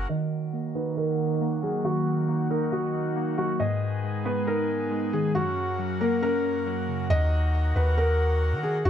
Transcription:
0.09 synth keys D#3, accordion D#3 F#3 A#3 F#4, felt piano D#5
0.53 synth keys A#3
0.75 synth keys D#4, felt piano B4
0.97 felt piano A#4, synth keys D#5
1.41 synth keys A#3
1.63 synth keys F#3, felt piano G#4
1.84 synth keys D#3, felt piano F#4
2.28 synth keys A#3
2.50 synth keys D#4, felt piano A#4
2.72 felt piano F#4, synth keys D#5
3.16 synth keys A#3
3.38 synth keys F#3, felt piano F#4
3.60 synth keys G#2, accordion G#3 B3 G#4, felt piano D#5
4.03 synth keys G#3
4.25 synth keys B3, felt piano B4
4.47 synth keys D#4, felt piano A#4
4.91 synth keys G#3
5.13 synth keys D#3, felt piano G#4
5.35 synth keys F#2, accordion C#3 F#3 A#3 F#4, felt piano F#4
5.79 synth keys F#3
6.01 synth keys A#3, felt piano A#4
6.22 synth keys C#4, felt piano A#4
6.66 synth keys F#3
6.88 synth keys C#3
7.10 808-style bass D#2, accordion D#3 F#3 A#3 F#4, felt piano D#5
7.76 808-style bass D#2, felt piano B4
7.98 felt piano A#4
8.52 808-style bass D#3
8.63 felt piano G#4
8.85 808-style bass D#2, accordion G#3, felt piano F#4

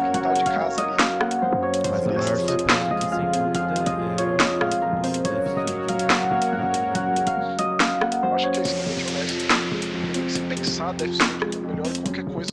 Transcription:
Already playing: grand piano F#2 C#3 F#3 A#3 C#4, analog synth pad F#3 F#4 A#4 C#5, harp A#4 C#5 D#5 F#5
0.04 808-style bass F#2
0.14 808-style bass F#1, grand piano F#2, harp F#5, closed hi-hat
0.35 808-style bass C#2, grand piano C#3, closed hi-hat
0.46 808-style bass F#1, harp F5, closed hi-hat
0.57 grand piano F#2
0.78 grand piano F#3, harp D#5, closed hi-hat
0.99 grand piano F#2, harp F5, snare, clap, closed hi-hat
1.20 grand piano A#3, harp F#5, cross-stick
1.31 closed hi-hat
1.42 grand piano F#2, harp C5
1.53 808-style bass F#2
1.63 grand piano C#4, harp C#5
1.74 closed hi-hat
1.84 808-style bass F1, grand piano F2, analog synth pad F3 F4 G#4, harp C5, closed hi-hat
2.06 808-style bass F1, grand piano C3
2.16 808-style bass D#1, harp C#5
2.27 grand piano F2, closed hi-hat
2.48 grand piano F3, harp D#5, closed hi-hat
2.59 closed hi-hat
2.69 grand piano F2, harp F5, snare, clap, closed hi-hat
2.91 808-style bass F1, grand piano G#3, harp D#5
3.01 closed hi-hat
3.12 808-style bass F2, grand piano F2, harp F5
3.23 808-style bass F1
3.33 grand piano C4, closed hi-hat
3.54 808-style bass F1, grand piano F2, harp F5, closed hi-hat
3.76 grand piano C3, closed hi-hat
3.86 808-style bass C2, harp D#5, closed hi-hat
3.97 grand piano F2
4.18 grand piano F3, harp C#5, closed hi-hat
4.40 grand piano F2, harp D#5, snare, clap, closed hi-hat
4.61 grand piano G#3, harp F5, cross-stick
4.71 closed hi-hat
4.82 grand piano F2, harp A#4
4.93 808-style bass F1
5.03 grand piano C4, harp C5, open hi-hat
5.14 closed hi-hat
5.25 808-style bass F#1, grand piano F#2, analog synth pad F#3 F#4 A#4 C#5, harp C#5, closed hi-hat
5.46 808-style bass F#1, grand piano C#3
5.57 808-style bass F#1, harp D#5
5.67 grand piano F#2, closed hi-hat
5.88 grand piano F#3, harp F5, closed hi-hat
5.99 808-style bass C#3, closed hi-hat
6.09 grand piano F#2, harp F#5, snare, clap, closed hi-hat
6.31 808-style bass F1, grand piano A#3, harp F5
6.42 closed hi-hat
6.52 grand piano F#2, 808-style bass A#2, harp F#5
6.63 808-style bass F#1
6.74 grand piano C#4, closed hi-hat
6.84 808-style bass F#2
6.95 808-style bass F#1, grand piano F#2, harp F#5, closed hi-hat
7.16 808-style bass C#2, grand piano C#3, closed hi-hat
7.27 808-style bass F#1, harp F5, closed hi-hat
7.37 grand piano F#2
7.58 grand piano F#3, harp D#5, closed hi-hat
7.80 grand piano F#2, harp F5, snare, clap, closed hi-hat
8.01 grand piano A#3, harp F#5, cross-stick
8.12 closed hi-hat
8.23 grand piano F#2, harp C5
8.43 grand piano C#4, harp C#5
8.54 closed hi-hat
8.65 808-style bass F1, grand piano F2, closed hi-hat, downlifter
8.87 808-style bass F1, grand piano C3
8.97 808-style bass D#1
9.07 grand piano F2, closed hi-hat
9.29 grand piano F3, closed hi-hat
9.40 closed hi-hat
9.50 grand piano F2, snare, clap, closed hi-hat
9.72 808-style bass F1, grand piano G#3
9.82 closed hi-hat
9.93 808-style bass F2, grand piano F2
10.04 808-style bass F1
10.14 grand piano C4, closed hi-hat
10.35 808-style bass F1, grand piano F2, closed hi-hat
10.56 grand piano C3, closed hi-hat
10.67 808-style bass C2, closed hi-hat
10.78 grand piano F2
10.99 grand piano F3, closed hi-hat
11.21 grand piano F2, snare, clap, closed hi-hat
11.42 grand piano G#3, cross-stick
11.52 closed hi-hat
11.63 grand piano F2
11.74 808-style bass F1
11.84 grand piano C4, open hi-hat
11.95 closed hi-hat
12.06 808-style bass F#1, grand piano F#2, closed hi-hat
12.27 808-style bass F#1, grand piano C#3
12.38 808-style bass F#1

